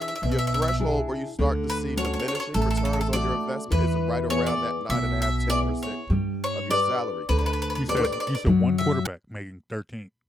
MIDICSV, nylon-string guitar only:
0, 0, Header, 1, 2, 480
1, 0, Start_track
1, 0, Tempo, 580271
1, 1150, Time_signature, 4, 2, 24, 8
1, 3065, Tempo, 594059
1, 7397, End_track
2, 0, Start_track
2, 0, Title_t, "Nylon-string guitar"
2, 0, Program_c, 0, 24
2, 0, Note_on_c, 0, 62, 43
2, 0, Note_on_c, 0, 64, 39
2, 0, Note_on_c, 0, 68, 42
2, 86, Note_off_c, 0, 62, 0
2, 86, Note_off_c, 0, 64, 0
2, 89, Note_off_c, 0, 68, 0
2, 180, Note_on_c, 0, 47, 63
2, 652, Note_off_c, 0, 47, 0
2, 658, Note_on_c, 0, 62, 46
2, 666, Note_on_c, 0, 64, 42
2, 666, Note_on_c, 0, 68, 51
2, 1047, Note_off_c, 0, 62, 0
2, 1050, Note_off_c, 0, 64, 0
2, 1052, Note_off_c, 0, 68, 0
2, 1146, Note_on_c, 0, 50, 74
2, 1610, Note_off_c, 0, 50, 0
2, 1620, Note_on_c, 0, 61, 43
2, 1629, Note_on_c, 0, 62, 41
2, 1633, Note_on_c, 0, 66, 48
2, 2004, Note_off_c, 0, 61, 0
2, 2009, Note_off_c, 0, 62, 0
2, 2011, Note_off_c, 0, 66, 0
2, 2109, Note_on_c, 0, 57, 60
2, 2569, Note_off_c, 0, 57, 0
2, 2586, Note_on_c, 0, 57, 46
2, 2589, Note_on_c, 0, 62, 38
2, 2591, Note_on_c, 0, 66, 44
2, 2972, Note_off_c, 0, 57, 0
2, 2973, Note_off_c, 0, 62, 0
2, 2974, Note_off_c, 0, 66, 0
2, 3065, Note_on_c, 0, 52, 66
2, 3529, Note_off_c, 0, 52, 0
2, 3539, Note_on_c, 0, 59, 46
2, 3545, Note_on_c, 0, 64, 36
2, 3549, Note_on_c, 0, 68, 47
2, 3924, Note_off_c, 0, 59, 0
2, 3925, Note_off_c, 0, 64, 0
2, 3930, Note_off_c, 0, 68, 0
2, 4029, Note_on_c, 0, 47, 54
2, 4496, Note_off_c, 0, 47, 0
2, 4499, Note_on_c, 0, 59, 43
2, 4501, Note_on_c, 0, 64, 36
2, 4507, Note_on_c, 0, 68, 45
2, 4895, Note_off_c, 0, 59, 0
2, 4895, Note_off_c, 0, 64, 0
2, 4899, Note_off_c, 0, 68, 0
2, 5001, Note_on_c, 0, 55, 65
2, 5469, Note_off_c, 0, 55, 0
2, 5480, Note_on_c, 0, 62, 46
2, 5485, Note_on_c, 0, 67, 34
2, 5486, Note_on_c, 0, 71, 49
2, 5864, Note_off_c, 0, 62, 0
2, 5866, Note_off_c, 0, 67, 0
2, 5867, Note_off_c, 0, 71, 0
2, 5960, Note_on_c, 0, 50, 63
2, 6421, Note_off_c, 0, 50, 0
2, 6437, Note_on_c, 0, 62, 44
2, 6439, Note_on_c, 0, 67, 42
2, 6447, Note_on_c, 0, 71, 53
2, 6816, Note_off_c, 0, 62, 0
2, 6817, Note_off_c, 0, 67, 0
2, 6821, Note_off_c, 0, 71, 0
2, 6914, Note_on_c, 0, 54, 62
2, 7373, Note_off_c, 0, 54, 0
2, 7397, End_track
0, 0, End_of_file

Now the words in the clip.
your threshold where you start to see diminishing returns on your investment is right around that nine and a half, 10% per, of your salary cap. You said What- you said one quarterback making thirteen.